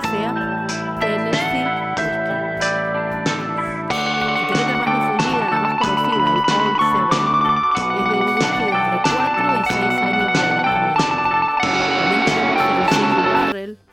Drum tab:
CC |------|------|x-----|------|
HH |x-x-x-|x-x-x-|--x-x-|x-x-x-|
SD |----o-|----o-|--o-o-|--o-o-|
BD |o-----|o-----|o-----|o-----|

CC |------|------|x-----|
HH |x-x-x-|x-x-x-|--x-x-|
SD |--o-o-|--o-o-|--o-o-|
BD |o-----|o-----|o-----|